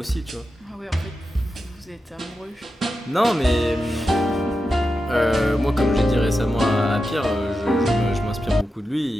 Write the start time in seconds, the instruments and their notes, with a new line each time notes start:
0.09 kick
0.28 hi-hat pedal
0.92 floor tom
1.35 kick
1.55 hi-hat pedal
2.18 snare
2.61 snare
2.81 snare, hi-hat pedal
3.24 snare
3.44 upright bass D#2, grand piano D#4 D#5, brush sweep, kick, snare, crash
4.07 upright bass F2, grand piano G3 A#3 D4 F4 G4 G5, kick, snare, hi-hat pedal
4.50 muted upright bass stroke
4.70 upright bass D2, grand piano F4 F5, brush sweep, kick, snare
5.15 grand piano D#4 D#5
5.33 upright bass C2, grand piano D4 D5, kick, snare, hi-hat pedal
5.76 grand piano G#3 C4 D4 G4, snare
5.96 upright bass A#1, grand piano C4 C5, brush sweep, kick, snare
6.59 upright bass G#1, grand piano G#3 C4 C#4 F4 C#5, kick, snare, hi-hat pedal
7.02 muted upright bass stroke, snare
7.22 upright bass D#2, grand piano D#4 D#5, brush sweep, kick, snare
7.66 grand piano A#3 B3 C#4 G4
7.85 upright bass A#1, grand piano F4 F5, kick, snare, hi-hat pedal
8.06 upright bass G1
8.27 upright bass D#1
8.48 upright bass G#1, grand piano D#4 D#5, brush sweep, kick, snare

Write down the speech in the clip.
aussi, tu vois. ah ouais, en fait, vous êtes amoureux. Non, mais Non. euh, moi, comme j'ai dit récemment à, à Pierre, euh, je, m'inspire beaucoup de lui.